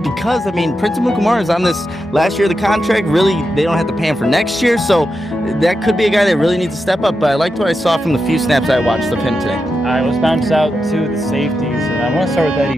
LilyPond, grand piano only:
<<
  \new Staff \with { instrumentName = "Grand piano" } { \time 3/4 \key e \major \tempo 4 = 114 b''8 gis''8 a''8 gis''8 fis''4 | dis'''2 cis'''4 | b''4 b''4 e''4 | gis''2 fis''4 |
e''2 r4 | r2. | r2. | r2. | }
  \new Staff \with { instrumentName = "Grand piano" } { \time 3/4 \key e \major e,4 <fis e' b'>4 <fis e' b'>4 | e,4 <gis e' b'>4 <gis e' b'>4 | e,4 <gis e' b'>4 <gis e' b'>4 | e,4 <a e' cis''>4 <a e' cis''>4 |
e,4 <a e' cis''>4 <a e' cis''>4 | \tuplet 3/2 { b,,8 a8 fis,8 e,8 fis,8 a8 b'8 a8 dis'8 } | \tuplet 3/2 { e,8 gis8 b,8 a,8 b,8 gis8 b'8 gis8 e'8 } | \tuplet 3/2 { gis,8 b8 dis8 cis8 dis8 b8 b'8 b8 dis'8 } | }
>>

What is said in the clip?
because I mean Prince Amukamara is on this last year of the contract. Really, they don't have to pay him for next year, so that could be a guy that really needs to step up. But I liked what I saw from the few snaps I watched of him today. All right, let's bounce out to the safeties, and I want to start with Eddie